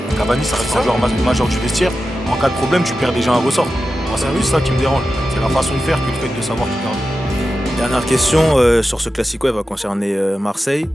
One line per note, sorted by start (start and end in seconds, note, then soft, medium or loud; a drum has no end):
0.00 0.11 G3 medium
0.00 0.12 B3 medium
0.00 0.11 D4 medium
0.00 1.91 E4 medium
0.00 0.14 B4 medium
0.00 0.11 D5 medium
0.10 0.44 A1 loud
0.10 0.83 A2 medium
0.10 0.82 E3 loud
0.10 0.47 A3 loud
0.10 0.46 C4 loud
0.10 0.46 E4 loud
0.10 0.17 A4 loud
0.10 0.82 C5 loud
0.10 kick loud
0.10 ride loud
0.17 0.25 A4 medium
0.25 0.31 A4 loud
0.32 0.40 A4 medium
0.40 0.48 A4 loud
0.46 0.80 D2 medium
0.46 0.82 A3 medium
0.46 0.82 C4 medium
0.46 0.84 E4 medium
0.46 0.56 A4 medium
0.46 ride loud
0.56 0.64 A4 loud
0.64 0.72 A4 medium
0.72 0.78 A4 medium
0.79 1.15 A1 loud
0.79 1.54 E3 medium
0.79 0.86 A4 medium
0.79 1.54 A4 medium
0.79 ride medium
0.83 1.19 A3 loud
0.83 1.18 C4 medium
0.83 1.18 E4 loud
0.83 0.94 A4 loud
0.94 1.00 A4 medium
1.01 1.08 A4 medium
1.09 1.17 A4 medium
1.17 1.51 C2 loud
1.17 1.54 A3 medium
1.17 1.55 C4 medium
1.17 1.56 E4 medium
1.17 1.24 A4 loud
1.17 snare loud
1.17 ride loud
1.21 1.92 A2 medium
1.21 1.53 E3 medium
1.21 1.32 A4 medium
1.32 1.39 A4 medium
1.39 1.47 A4 medium
1.48 1.55 A4 loud
1.53 1.87 A1 medium
1.53 2.25 E3 medium
1.53 1.91 A3 medium
1.53 1.90 C4 medium
1.53 1.90 E4 loud
1.53 1.62 A4 medium
1.53 2.26 B4 medium
1.53 2.26 D5 medium
1.53 ride medium
1.62 1.70 A4 medium
1.71 1.78 A4 medium
1.78 1.86 A4 medium
1.90 2.23 F#1 medium
1.90 2.25 A3 medium
1.90 2.24 C4 medium
1.90 2.28 E4 medium
1.90 ride medium
2.26 2.59 E1 loud
2.26 2.98 E3 loud
2.26 2.64 G3 loud
2.26 2.62 B3 loud
2.26 2.61 E4 loud
2.26 2.33 G4 loud
2.26 2.98 G5 loud
2.26 kick loud
2.26 crash loud
2.33 2.41 G4 medium
2.42 2.48 G4 loud
2.49 2.56 G4 medium
2.57 2.63 G4 loud
2.62 2.95 A1 medium
2.62 2.99 G3 medium
2.62 2.99 B3 medium
2.62 3.00 E4 medium
2.62 2.70 G4 medium
2.62 ride medium
2.72 2.78 G4 loud
2.78 2.86 G4 medium
2.86 2.92 G4 loud
2.93 3.00 G4 medium
2.98 3.31 E1 medium
2.98 3.70 E3 medium
2.98 3.36 G3 medium
2.98 3.35 B3 loud
2.98 3.34 E4 medium
2.98 3.06 A4 loud
2.98 3.70 E5 medium
2.98 ride medium
3.06 3.14 A4 medium
3.15 3.23 A4 loud
3.25 3.33 A4 medium
3.33 3.67 G1 loud
3.33 3.69 E3 medium
3.33 3.71 G3 medium
3.33 3.70 B3 medium
3.33 3.72 E4 medium
3.33 3.41 G4 loud
3.33 snare loud
3.33 ride loud
3.41 3.48 G4 medium
3.48 3.55 G4 medium
3.56 3.62 G4 medium
3.63 3.67 G4 medium
3.68 4.03 E1 medium
3.68 4.42 E3 medium
3.68 4.09 G3 loud
3.68 4.07 B3 medium
3.68 3.75 E4 medium
3.68 4.42 D5 medium
3.68 ride medium
3.72 4.07 E4 medium
3.72 3.82 E4 medium
3.83 3.90 E4 medium
3.91 3.98 E4 medium
3.99 4.06 E4 medium
4.05 4.42 E1 medium
4.05 4.43 G3 medium
4.05 4.41 B3 medium
4.05 4.44 D4 medium
4.05 4.44 E4 medium
4.05 4.12 F#4 loud
4.05 ride medium
4.12 4.19 F#4 medium
4.22 4.28 F#4 loud
4.29 4.36 F#4 medium
4.36 4.42 F#4 medium
4.41 4.75 C2 loud
4.41 5.13 C3 medium
4.41 4.80 G3 loud
4.41 4.78 C4 loud
4.41 4.78 E4 loud
4.41 4.49 G4 medium
4.41 5.13 C5 loud
4.41 kick loud
4.41 ride loud
4.50 4.57 G4 medium
4.57 4.65 G4 medium
4.65 4.71 G4 medium
4.71 4.79 G4 medium
4.77 5.11 E2 medium
4.77 5.14 G3 medium
4.77 5.14 C4 medium
4.77 5.16 E4 medium
4.77 4.87 G4 medium
4.77 ride medium
4.88 4.95 G4 medium
4.96 5.03 G4 medium
5.04 5.11 G4 medium
5.11 5.47 C2 loud
5.11 5.84 C3 medium
5.11 6.57 E3 medium
5.11 5.51 G3 medium
5.11 5.18 G4 medium
5.11 5.85 A4 medium
5.11 ride medium
5.16 5.50 C4 medium
5.16 5.49 E4 medium
5.16 5.25 G4 medium
5.25 5.33 G4 medium
5.34 5.41 G4 medium
5.41 5.48 G4 medium
5.48 5.82 E2 loud
5.48 5.85 G3 medium
5.48 5.85 C4 medium
5.48 5.87 E4 medium
5.48 5.56 G4 medium
5.48 snare loud
5.48 ride loud
5.53 5.84 C3 medium
5.53 5.63 G4 medium
5.63 5.71 G4 medium
5.72 5.79 G4 medium
5.80 5.86 G4 medium
5.85 6.18 C2 medium
5.85 6.55 C3 medium
5.85 6.23 G3 loud
5.85 6.22 C4 medium
5.85 6.21 E4 loud
5.85 5.94 G4 medium
5.85 6.58 G4 medium
5.85 6.57 D5 medium
5.85 ride medium
5.94 6.02 G4 medium
6.02 6.10 G4 medium
6.10 6.18 G4 medium
6.21 6.54 A1 medium
6.21 6.56 G3 medium
6.21 6.56 C4 medium
6.21 6.57 D4 medium
6.21 6.59 E4 medium
6.21 ride medium
6.57 6.91 G1 medium
6.57 7.29 G2 medium
6.57 7.28 D3 medium
6.57 6.94 G3 loud
6.57 6.94 B3 medium
6.57 6.92 D4 loud
6.57 8.52 G4 medium
6.57 8.52 D5 medium
6.57 8.52 E5 medium
6.57 7.29 G5 medium
6.57 8.52 B5 medium
6.57 kick loud
6.57 crash loud
6.93 7.27 C2 loud
6.93 7.28 G3 medium
6.93 7.30 B3 medium
6.93 7.30 D4 medium
6.93 ride loud
7.29 7.63 G1 loud
7.29 8.00 D3 medium
7.29 7.66 G3 medium
7.29 7.66 B3 medium
7.29 7.64 D4 medium
7.29 8.02 E5 medium
7.29 ride medium
7.65 7.99 B1 loud
7.65 8.38 G2 medium
7.65 7.99 D3 medium
7.65 8.01 G3 medium
7.65 8.02 B3 medium
7.65 8.02 D4 medium
7.65 7.76 G4 loud
7.65 snare loud
7.65 ride loud
7.77 7.85 G4 medium
7.85 7.94 G4 loud
7.95 8.03 G4 medium
8.01 8.35 G1 medium
8.01 8.52 D3 medium
8.01 8.38 G3 medium
8.01 8.38 B3 medium
8.01 8.36 D4 medium
8.01 8.11 G4 medium
8.01 8.52 B4 medium
8.01 8.52 D5 medium
8.01 ride medium
8.11 8.18 G4 medium
8.18 8.24 G4 medium
8.24 8.31 G4 medium
8.32 8.39 G4 medium
8.37 8.52 B1 medium
8.37 8.52 G3 medium
8.37 8.52 B3 medium
8.37 8.52 D4 medium
8.37 8.52 E4 medium
8.37 8.48 G4 medium
8.37 ride medium
8.49 8.52 G4 medium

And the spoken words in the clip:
Cavani, ça reste un joueur ma- majeur du vestiaire. En cas de problème, tu perds déjà un ressort. Moi, c'est Bah plus oui. ça qui me dérange. C'est la façon de faire que le fait de savoir qui garder. Dernière question euh, sur ce classico, elle va concerner euh, Marseille.